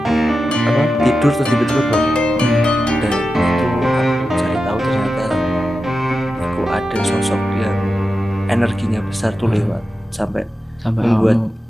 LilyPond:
<<
  \new Staff \with { instrumentName = "Mandolin" } { \time 7/4 \key g \minor \tempo 4 = 118 r4 d''2 d''8 f''8 ees''8 c''8 d''8 ees''8 g'8 a'8~ | a'1. r4 | bes'1.~ bes'4 | }
  \new Staff \with { instrumentName = "Grand piano" } { \time 7/4 \key g \minor bes8 d'8 d'4 f'8 g'8 d'8 d'8 ees'4 d'8 d'4 g'8 | a8 c'8 c'4 ees'8 f'8 c'8 c'8 ees'4 c'8 c'4 g'8 | <g bes d' g'>1.~ <g bes d' g'>4 | }
  \new Staff \with { instrumentName = "Cello" } { \clef bass \time 7/4 \key g \minor ees,4 bes,4 ees,8 r8 bes,4 ees,4 bes,4 ees,8 r8 | f,4 c4 f,8 r8 c4 f,4 c4 f,8 r8 | g,1.~ g,4 | }
>>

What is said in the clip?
apa tidur terus tiba-tiba bangun Heeh. Dan itu aku cari tahu ternyata itu ada sosok yang energinya besar tuh lewat sampai Sampai membuat kamu